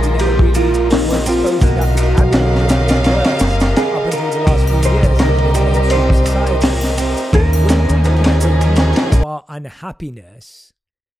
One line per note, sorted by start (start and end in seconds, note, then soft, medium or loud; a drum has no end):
0.00 1.42 A#1 medium
0.00 0.87 G#3 medium
0.00 1.57 G#3 medium
0.00 1.59 A#3 medium
0.00 1.59 F4 medium
0.00 0.22 A#4 loud
0.00 maracas soft
0.19 0.56 G4 medium
0.19 ride medium
0.19 maracas soft
0.39 kick medium
0.54 0.88 F4 medium
0.54 ride medium
0.54 maracas medium
0.74 ride soft
0.74 maracas soft
0.90 1.23 A#3 medium
0.90 1.24 D#4 medium
0.90 snare loud
0.90 open hi-hat medium
0.90 maracas soft
1.10 snare medium
1.10 triangle medium
1.26 1.58 C4 medium
1.26 1.60 F4 medium
1.26 ride medium
1.26 maracas medium
1.46 maracas medium
1.61 2.14 B1 medium
1.61 1.84 A#3 medium
1.61 2.66 F#4 medium
1.61 7.29 A#4 medium
1.61 7.29 D#5 medium
1.61 4.45 F5 medium
1.61 kick loud
1.61 ride medium
1.61 maracas soft
1.81 triangle medium
1.97 ride medium
1.97 maracas medium
2.17 3.21 B1 medium
2.17 kick loud
2.17 maracas soft
2.32 3.37 F#3 medium
2.32 snare loud
2.32 ride medium
2.32 maracas soft
2.55 snare soft
2.69 snare loud
2.69 ride medium
2.69 maracas medium
2.88 snare loud
2.88 ride medium
2.88 maracas soft
3.04 snare loud
3.04 ride medium
3.04 maracas soft
3.24 snare loud
3.24 ride medium
3.39 3.72 F#1 medium
3.39 3.74 A#3 medium
3.39 snare loud
3.39 ride medium
3.39 maracas medium
3.60 snare medium
3.60 ride medium
3.60 maracas soft
3.76 4.10 G#4 medium
3.76 snare loud
3.76 ride medium
3.76 maracas soft
4.11 4.85 A#4 loud
4.11 ride medium
4.11 maracas medium
4.32 maracas medium
4.47 7.13 C2 medium
4.47 7.30 C4 medium
4.47 7.30 G4 medium
4.47 kick loud
4.47 ride medium
4.47 maracas soft
4.67 triangle medium
4.83 5.20 C5 loud
4.83 ride medium
4.83 maracas medium
5.03 kick medium
5.03 maracas soft
5.19 5.51 A#3 medium
5.19 5.75 A#4 loud
5.19 snare loud
5.19 ride medium
5.19 maracas soft
5.38 ride soft
5.54 6.58 G3 loud
5.54 ride medium
5.54 maracas medium
5.74 5.91 A#4 medium
5.74 maracas soft
5.90 6.94 C5 medium
5.90 ride medium
5.90 maracas soft
6.10 kick medium
6.26 ride medium
6.26 maracas medium
6.46 ride soft
6.46 maracas soft
6.61 6.94 A#3 medium
6.61 snare loud
6.61 open hi-hat medium
6.61 maracas soft
6.81 snare soft
6.81 triangle medium
6.97 7.30 C4 medium
6.97 ride medium
6.97 maracas medium
7.17 maracas soft
7.33 7.85 D#2 loud
7.33 7.55 A#3 medium
7.33 9.23 C#4 medium
7.33 9.23 D#4 medium
7.33 9.23 G#4 medium
7.33 9.23 A#4 loud
7.33 kick loud
7.33 ride medium
7.33 maracas soft
7.53 triangle medium
7.69 snare loud
7.69 ride medium
7.69 maracas medium
7.89 8.92 D#2 medium
7.89 ride soft
7.89 maracas medium
8.04 9.08 F3 medium
8.04 ride medium
8.04 maracas soft
8.24 snare loud
8.24 ride medium
8.41 ride soft
8.41 maracas medium
8.61 ride medium
8.61 maracas soft
8.76 snare medium
8.76 ride medium
8.76 maracas soft
8.96 snare medium
8.96 ride medium
9.11 9.23 A#1 medium
9.11 9.23 A#3 medium
9.11 kick medium
9.11 ride medium
9.11 maracas medium